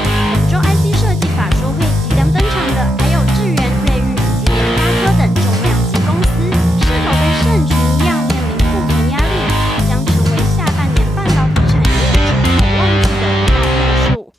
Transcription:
0.04 picked electric bass G#1, overdriven electric guitar G#2 D#3 G#3, open hi-hat
0.34 picked electric bass G#1, overdriven electric guitar G#2 D#3, open hi-hat
0.63 picked electric bass F2, overdriven electric guitar G#2 D#3, open hi-hat
0.93 picked electric bass G#1, overdriven electric guitar G#2 D#3, open hi-hat
1.22 picked electric bass F2, overdriven electric guitar G#2 D#3, snare, open hi-hat
1.51 picked electric bass G#1, overdriven electric guitar G#2 D#3, kick, open hi-hat
1.80 picked electric bass G#1, overdriven electric guitar G#2 D#3, open hi-hat
2.10 picked electric bass C2, overdriven electric guitar G#2 D#3, open hi-hat
2.38 picked electric bass C2, overdriven electric guitar C3 G3 C4, kick, open hi-hat
2.69 picked electric bass C2, overdriven electric guitar C3 G3, open hi-hat
2.99 picked electric bass C2, overdriven electric guitar C3 G3, open hi-hat
3.28 overdriven electric guitar C3 G3, open hi-hat
3.57 picked electric bass C2, overdriven electric guitar C3 G3, snare, open hi-hat
3.87 picked electric bass C2, overdriven electric guitar C3 G3, kick, open hi-hat
4.17 picked electric bass A1, overdriven electric guitar C3 G3, open hi-hat
4.46 picked electric bass A#1, overdriven electric guitar A#2 F3 A#3, kick, open hi-hat
4.76 picked electric bass A#1, overdriven electric guitar A#2 F3 A#3, open hi-hat
5.05 picked electric bass A#1, overdriven electric guitar A#2 F3, open hi-hat
5.35 picked electric bass G2, overdriven electric guitar A#2 F3, open hi-hat
5.52 snare
5.64 picked electric bass A#1, overdriven electric guitar A#2 F3, open hi-hat
5.94 picked electric bass G2, overdriven electric guitar A#2 F3, snare, open hi-hat
6.22 picked electric bass A#1, overdriven electric guitar A#2 F3, kick, open hi-hat
6.52 picked electric bass E2, overdriven electric guitar A#2 F3, open hi-hat
6.81 picked electric bass D#2, overdriven electric guitar D#3 A#3 D#4, kick, open hi-hat
7.11 picked electric bass D#2, overdriven electric guitar D#3 A#3 D#4, open hi-hat
7.40 picked electric bass D#2, overdriven electric guitar D#3 A#3, open hi-hat
7.70 picked electric bass D#2, overdriven electric guitar D#3 A#3, open hi-hat
7.99 overdriven electric guitar D#3 A#3, open hi-hat
8.29 picked electric bass D#2, overdriven electric guitar D#3 A#3, snare, open hi-hat
8.59 picked electric bass D#2, overdriven electric guitar D#3 A#3, kick, open hi-hat
8.88 picked electric bass D#2, overdriven electric guitar D#3 A#3, open hi-hat
9.18 picked electric bass G#1, overdriven electric guitar G#2 D#3 G#3, kick, open hi-hat
9.48 picked electric bass G#1, overdriven electric guitar G#2 D#3 G#3, open hi-hat
9.77 picked electric bass G#1, overdriven electric guitar G#2 D#3, open hi-hat
10.07 picked electric bass F2, overdriven electric guitar G#2 D#3, open hi-hat
10.25 snare
10.37 picked electric bass G#1, overdriven electric guitar G#2 D#3, open hi-hat
10.66 picked electric bass F2, overdriven electric guitar G#2 D#3, snare, open hi-hat
10.96 picked electric bass G#1, overdriven electric guitar G#2 D#3, kick, open hi-hat
11.26 picked electric bass G#1, overdriven electric guitar G#2 D#3, snare
11.56 picked electric bass A#1, overdriven electric guitar G#2 D#3, mid tom
11.69 floor tom
11.84 picked electric bass C2, overdriven electric guitar C3 G3, kick, crash
12.00 picked electric bass C2, overdriven electric guitar C3 G3
12.14 picked electric bass G2, overdriven electric guitar G3 D4, kick
12.29 picked electric bass C2, overdriven electric guitar C3 G3
12.44 picked electric bass F2, overdriven electric guitar F3 C4, crash
12.59 picked electric bass G2, overdriven electric guitar G3 D4 G4, kick
13.04 kick, snare, crash
13.47 picked electric bass C2, overdriven electric guitar C3 G3 C4, kick
13.63 crash
14.06 picked electric bass C2, overdriven electric guitar C3 G3

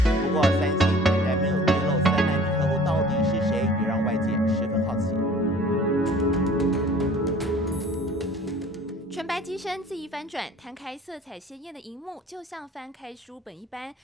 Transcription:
Already playing: ambient pad F#3 E4 F#4 A4 C#5
0.05 synth pluck A3 E4 F#4 B4
0.43 synth pluck F#2 A3 D4 F#4 C#5, ambient pad F#2
0.80 synth pluck F#2 A3 D4 F#4 C#5
1.05 synth pluck F#2 A3 D4 F#4 C#5
1.68 synth pluck F#2 A3 D4 F#4 C#5
2.05 synth pluck F#2 A3 D4 F#4 C#5
2.18 synth pluck F#2 A3 E4 G#4 C#5, ambient pad G#3 A3
4.42 ambient pad F#3 C#4 E4 G#4 A4

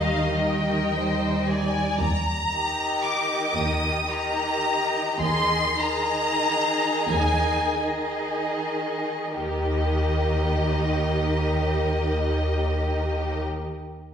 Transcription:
Already playing: double bass section D#2, cello section D#3, viola section G3 D#4, violin section D#5 F5
0.44 double bass section D#2, violin section A#4 G5
0.97 viola section G3 D#4, violin section C5
1.49 violin section D5 G#5
2.00 double bass section D#2, cello section D#2, violin section A#5
2.51 viola section D#3 D#4, violin section G4 D#5
3.04 violin section D6
3.56 cello section D#2, double bass section D#2, violin section D#6
4.09 viola section D#3 D#4, violin section G4 D#5 A#5
5.19 double bass section D#2, cello section D#2, viola section D#3 D#4, violin section G#4 D#5 C6
5.79 viola section D#3 D#4, violin section G#4 D#5 A#5
7.08 double bass section D#2, cello section D#2, violin section G#5
7.81 viola section D#3 D#4, violin section G#4 D#5
9.36 cello section D#2, double bass section D#2, viola section D#3 D#4, violin section G4 A#4 D#5

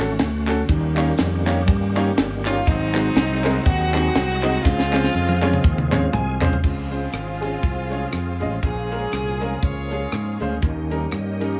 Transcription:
Already playing: tonewheel organ A3 C#4 F#4
0.00 fingered electric bass G#1, grand piano A4
0.19 fingered electric bass D2, snare, ride
0.47 grand piano C#4 F#4 A4, snare, clap, ride
0.69 fingered electric bass D#2, grand piano D#3, tonewheel organ D#3 G3 A#3 C#4 G4, kick, ride
0.97 grand piano A#3 C#4 D#4 G4 C#5, clap, ride
1.18 fingered electric bass F2, snare, ride
1.46 grand piano A#3 C#4 D#4 G4 C#5, snare, clap, ride
1.68 fingered electric bass G2, kick, ride
1.95 grand piano A#3 C#4 D#4 G4 C#5, clap, ride
2.17 fingered electric bass G1, snare, ride
2.45 grand piano A#3 C#4 D#4 G4 C#5, saxophone section F4, clap, ride
2.67 fingered electric bass G#1, grand piano G#2, saxophone section F#3 C4 D#4, tonewheel organ F#3 G#3 B3 D#4 G#4, kick, ride
2.75 tonewheel organ C4
2.94 grand piano G#3 C4 D#4 F#4 C5, clap, ride
3.15 fingered electric bass C2, snare, ride
3.44 grand piano G#3 C4 D#4 F#4 A#4, snare, clap, ride
3.64 fingered electric bass D#2, saxophone section C4 D#4 F#4, kick, ride
3.94 grand piano G#3 C4 D#4 F#4 G#4, clap, ride
4.15 fingered electric bass C2, snare, ride
4.43 grand piano G#3 C4 D#4 F#4 D#5, clap, ride
4.63 fingered electric bass C#2, grand piano C#3, tonewheel organ F3 G#3 C4 F4 G#4, saxophone section G#3 C4 F4, kick, snare
4.79 snare
4.93 grand piano G#3 C4 C#4 F4 C5, snare, clap
5.04 snare
5.14 fingered electric bass F2
5.29 high tom
5.42 grand piano G#3 C4 C#4 F4 C#5, clap, high tom
5.53 mid tom
5.64 fingered electric bass D#2, kick
5.78 mid tom
5.91 grand piano G#3 C4 C#4 F4 C#5 F5, clap, mid tom
6.13 fingered electric bass C2, grand piano G#5, tonewheel organ G#5, mid tom
6.41 grand piano G#3 C4 C#4 F4 C5, tonewheel organ F5, clap, floor tom
6.53 floor tom
6.63 fingered electric bass C#2, grand piano C#3, tonewheel organ F3 C4 F4 G#4, saxophone section G#3 C4 F4, string section F4 G#4 C5 F5, kick, crash
6.90 grand piano G#3 C#4 F4 C5, closed hi-hat
7.13 fingered electric bass G#1, cross-stick, closed hi-hat
7.41 grand piano G#3 C#4 F4 G#4, closed hi-hat
7.63 fingered electric bass C2, kick, closed hi-hat
7.90 grand piano G#3 C#4 F4 C#5, closed hi-hat
8.12 fingered electric bass F2, cross-stick, closed hi-hat
8.40 fingered electric bass A1, grand piano G#3 C#4 F4 D#5, cross-stick, closed hi-hat
8.62 fingered electric bass A#1, grand piano A#2, tonewheel organ F3 A#3 C#4 G#4, saxophone section C#4 F4 G#4, string section G#4 A#4, kick, closed hi-hat
8.91 grand piano G#3 C#4 F4 A#4, closed hi-hat
9.12 fingered electric bass C2, cross-stick, closed hi-hat
9.41 grand piano G#3 C#4 F4 A#4, cross-stick, closed hi-hat
9.62 fingered electric bass C#2, saxophone section F4 G#4 C#5, kick, closed hi-hat
9.91 grand piano G#3 C#4 F4 G#4, closed hi-hat
10.12 fingered electric bass G#2, cross-stick, closed hi-hat
10.40 fingered electric bass D2, grand piano G#3 C#4 F4 C5, closed hi-hat
10.62 fingered electric bass D#2, grand piano D#3, tonewheel organ D#3 A#3 C#4 F4, string section G4 A#4 C#5 D#5, kick, closed hi-hat
10.70 tonewheel organ G4
10.90 grand piano G3 C#4 D#4 A#4, closed hi-hat
11.11 fingered electric bass G2, cross-stick, closed hi-hat
11.40 grand piano G3 C#4 D#4 A#4, cross-stick, closed hi-hat

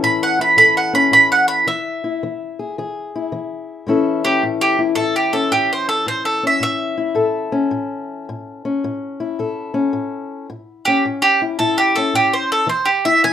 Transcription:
Already playing: steel-string acoustic guitar E3 C#4 E4 A4
0.03 steel-string acoustic guitar A2, mandolin B5
0.23 mandolin F#5
0.39 steel-string acoustic guitar E4, mandolin B5
0.56 steel-string acoustic guitar A2 A4, mandolin B5
0.77 mandolin F#5
0.93 steel-string acoustic guitar C#4, mandolin B5
1.11 steel-string acoustic guitar A2, mandolin B5
1.32 mandolin F#5
1.48 mandolin B5
1.67 steel-string acoustic guitar E3, mandolin E5
2.04 steel-string acoustic guitar E4
2.23 steel-string acoustic guitar E3
2.59 steel-string acoustic guitar G#4
2.78 steel-string acoustic guitar E3 G#4
3.15 steel-string acoustic guitar E4
3.32 steel-string acoustic guitar E3
3.87 steel-string acoustic guitar A2 E3 C#4 E4 A4
4.25 steel-string acoustic guitar C#4, mandolin G4
4.43 steel-string acoustic guitar A2
4.61 mandolin G4
4.79 steel-string acoustic guitar E4
4.95 steel-string acoustic guitar A2 E4, mandolin A4
5.16 mandolin G4
5.33 steel-string acoustic guitar C#4, mandolin A4
5.51 steel-string acoustic guitar A2, mandolin G4
5.73 mandolin C5
5.89 mandolin A4
6.06 steel-string acoustic guitar A2, mandolin C5
6.25 mandolin A4
6.43 steel-string acoustic guitar C#4, mandolin E5
6.60 steel-string acoustic guitar A2, mandolin E5
6.98 steel-string acoustic guitar E4
7.15 steel-string acoustic guitar A2 A4
7.52 steel-string acoustic guitar C#4
7.71 steel-string acoustic guitar A2
8.29 steel-string acoustic guitar A2
8.65 steel-string acoustic guitar C#4
8.84 steel-string acoustic guitar A2
9.20 steel-string acoustic guitar E4
9.39 steel-string acoustic guitar A2 A4
9.74 steel-string acoustic guitar C#4
9.93 steel-string acoustic guitar A2
10.50 steel-string acoustic guitar A2
10.85 steel-string acoustic guitar C#4, mandolin G4
11.05 steel-string acoustic guitar A2
11.22 mandolin G4
11.42 steel-string acoustic guitar E4
11.59 steel-string acoustic guitar A2 E4, mandolin A4
11.78 mandolin G4
11.96 steel-string acoustic guitar C#4, mandolin A4
12.14 steel-string acoustic guitar A2, mandolin G4
12.33 mandolin C5
12.52 mandolin A4
12.67 steel-string acoustic guitar E3, mandolin C5
12.85 mandolin G4
13.05 steel-string acoustic guitar E4, mandolin E5
13.24 steel-string acoustic guitar E3, mandolin G#5

